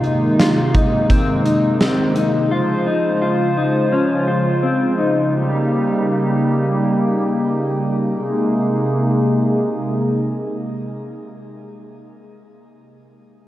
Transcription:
0.00 2.47 C3 medium
0.00 2.47 D#3 medium
0.00 5.29 G#3 medium
0.00 2.47 A#3 medium
0.00 2.47 D#4 medium
0.00 0.39 D#4 medium
0.00 closed hi-hat soft
0.40 0.75 F4 medium
0.40 snare medium
0.40 closed hi-hat medium
0.75 1.10 D#4 medium
0.75 kick medium
0.75 closed hi-hat soft
1.10 1.45 C4 medium
1.10 kick medium
1.10 closed hi-hat medium
1.45 1.80 D#4 medium
1.45 closed hi-hat soft
1.80 2.15 C4 medium
1.80 snare medium
1.80 closed hi-hat medium
2.15 2.51 D#4 medium
2.15 closed hi-hat soft
2.51 8.12 C#3 medium
2.51 5.31 F3 medium
2.51 5.31 F4 medium
2.51 2.86 F4 medium
2.51 5.31 C5 medium
2.87 3.22 D#4 medium
3.22 3.57 F4 medium
3.57 3.92 D#4 medium
3.92 4.28 C#4 medium
4.28 4.63 F4 medium
4.63 4.98 C4 medium
4.98 5.33 D#4 medium
5.33 8.13 G3 medium
5.33 8.13 A#3 medium
5.33 8.13 D#4 medium
5.33 8.13 G4 medium
8.16 11.74 C3 medium
8.16 11.74 G#3 medium
8.16 11.74 A#3 medium
8.16 11.74 D#4 medium
8.16 11.74 G#4 medium

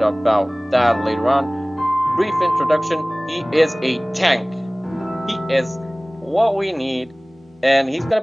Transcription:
0.00 0.73 F#2 medium
0.00 0.77 C4 medium
0.00 0.81 D4 medium
0.00 0.90 A4 medium
0.00 0.48 D5 medium
0.00 2.26 E5 medium
0.00 2.11 F#5 medium
0.00 0.47 D6 medium
0.00 1.08 E6 loud
0.48 2.26 D5 medium
0.48 2.26 D6 medium
0.74 2.17 F#2 medium
0.74 2.08 C4 medium
0.82 2.21 D4 medium
0.90 2.16 A4 medium
0.90 4.80 A5 medium
1.77 2.21 C5 medium
1.77 2.19 C6 loud
2.05 3.51 A1 medium
2.05 3.53 C4 medium
2.13 3.46 F#4 medium
2.13 3.50 A4 medium
2.21 3.60 C5 medium
2.21 3.59 C6 loud
3.09 3.60 D5 medium
3.09 3.88 D6 loud
3.39 4.96 B1 medium
3.43 4.86 B3 medium
3.47 5.00 F#4 medium
3.51 5.02 A4 medium
3.51 5.03 D#6 loud
3.56 5.04 D#5 medium
4.83 7.94 E2 medium
4.88 8.11 B3 soft
4.88 8.11 E4 medium
4.96 8.11 G4 medium
4.96 8.11 E6 medium
5.01 8.11 E5 medium
7.98 8.11 E1 medium
7.98 8.11 E2 medium

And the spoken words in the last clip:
about that later on brief introduction, he is a tank. He is what we need, and he's gonna